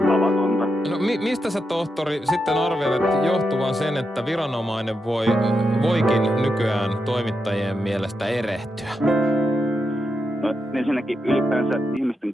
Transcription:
\new Staff \with { instrumentName = "Grand piano" } { \time 4/4 \key g \major \tempo 4 = 80 << { r2. a''16 <a' fis''>8 <fis' d''>16~ | <fis' d''>16 r2. r8. | r1 | r1 | } \\ { <g d' fis' a' b'>2.~ <g d' fis' a' b'>8 r8 | <g g' b' d'' e'' fis''>2. <bes, aes c'' des'' ees''>4 | <a, a g' b' c'' d''>1 | <d a e' f' c''>2. <d a e' f' d''>4 | } >> }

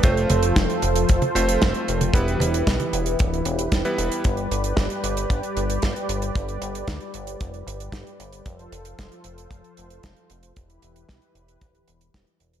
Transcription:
<<
  \new Staff \with { instrumentName = "Analog synth pad" } { \time 4/4 \key g \mixolydian \tempo 4 = 114 << { <f f' c''>1 | <e e' b'>1 | <g d''>1~ | <g d''>1 |
<f f' c''>1 | <e e' b'>1 | } \\ { a'1 | g'1~ | g'1~ | g'1 |
a'1 | g'1 | } >> }
  \new Staff \with { instrumentName = "Electric grand piano" } { \time 4/4 \key g \mixolydian <a c' f' c''>2~ <a c' f' c''>8 <a c' f' c''>4. | <g b e' b'>2~ <g b e' b'>8 r8. <g b e' b'>8. | r1 | r1 |
r1 | r1 | }
  \new Staff \with { instrumentName = "Analog synth bass" } { \clef bass \time 4/4 \key g \mixolydian f,,8 f,,8 f,,8 f,,8 f,,8 f,,8 f,,8 f,,8 | e,,8 e,,8 b,,8 e,,8 d,,8 e,,8 e,,8 e,,8 | g,,8 g,,8 g,,8 g,,8 g,,8 g,,8 g,,8 g,,8 | g,,8 g,,8 d,8 g,,8 f,,8 g,,8 g,,8 g,,8 |
f,,8 f,,8 f,,8 f,,8 f,,8 f,,8 f,,8 f,,8 | e,,8 e,,8 b,,8 e,,8 d,,8 e,,8 e,,8 e,,8 | }
  \new DrumStaff \with { instrumentName = "Drums" } \drummode { \time 4/4 <hh bd>16 hh16 <hh tommh>16 hh16 <hh bd sn>16 hh16 hh16 hh16 <hh bd>16 <hh tommh>16 hh16 hh16 <hh bd sn>16 hh16 hh16 <hh tommh>16 | <hh bd>16 hh16 <hh tommh>16 hh16 <hh bd sn>16 <hh tommh>16 hh16 hh16 <hh bd>16 hh16 hh16 hh16 <hh bd sn>16 hh16 hh16 hh16 | <hh bd>16 hh16 hh16 hh16 <hh bd sn>16 hh16 hh16 hh16 <hh bd>16 hh16 hh16 hh16 <hh bd sn>16 hh16 hh16 hh16 | <hh bd>16 hh16 hh16 hh16 <hh bd sn>16 hh16 hh16 hh16 <hh bd>16 hh16 hh16 hh16 <hh bd sn>16 hh16 hh16 hh16 |
<hh bd>16 hh16 hh16 hh16 <hh bd sn>16 hh16 hh16 hh16 <hh bd>16 hh16 hh16 hh16 <hh bd sn>16 hh16 hh16 hh16 | <hh bd>16 hh16 hh16 hh16 <hh bd sn>16 hh16 hh16 hh16 <hh bd>16 hh16 hh16 hh16 <hh bd sn>16 hh16 hh16 hh16 | }
>>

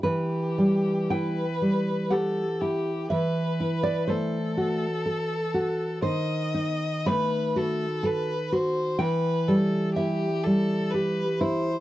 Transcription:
<<
  \new Staff \with { instrumentName = "Violin" } { \time 3/4 \key e \minor \tempo 4 = 62 g'4 b'4 a'8 g'8 | b'4 a'2 | dis''4 b'8 a'8 b'8 bis'8 | b'8 a'8 g'8 a'8 b'8 c''8 | }
  \new Staff \with { instrumentName = "Nylon-string guitar" } { \time 3/4 \key e \minor << { b'4 g''4 fis''4 | e''8. d''16 c''4. r8 | bis'4 b''4 a''4 | g''4 e''4. r8 | } \\ { e8 g8 e'8 g8 g'8 e'8 | e8 e'8 a8 fis'8 a'8 fis'8 | dis8 dis'8 a8 fis'8 a'8 fis'8 | e8 g8 e'8 g8 g'8 e'8 | } >> }
>>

